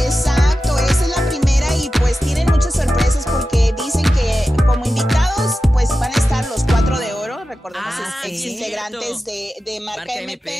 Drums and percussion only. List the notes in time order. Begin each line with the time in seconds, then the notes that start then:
0.11 open hi-hat
0.25 closed hi-hat
0.38 kick, closed hi-hat
0.51 clap
0.64 open hi-hat
0.78 closed hi-hat
0.89 kick, clap, closed hi-hat
1.16 open hi-hat
1.30 closed hi-hat
1.42 kick, closed hi-hat
1.69 open hi-hat
1.83 closed hi-hat
1.95 kick, clap, closed hi-hat
2.21 open hi-hat
2.35 closed hi-hat
2.48 kick, closed hi-hat
2.74 open hi-hat
2.88 closed hi-hat
3.00 kick, clap, closed hi-hat
3.27 open hi-hat
3.41 closed hi-hat
3.53 kick, closed hi-hat
3.80 open hi-hat
3.94 closed hi-hat
4.06 kick, clap, closed hi-hat
4.32 open hi-hat
4.47 closed hi-hat
4.59 kick, closed hi-hat
4.73 clap
4.85 open hi-hat
4.99 closed hi-hat
5.11 kick, clap, closed hi-hat
5.38 open hi-hat
5.52 closed hi-hat
5.64 kick, closed hi-hat
5.90 open hi-hat
6.04 closed hi-hat
6.15 kick, clap, closed hi-hat
6.42 open hi-hat
6.57 closed hi-hat
6.69 kick, snare, clap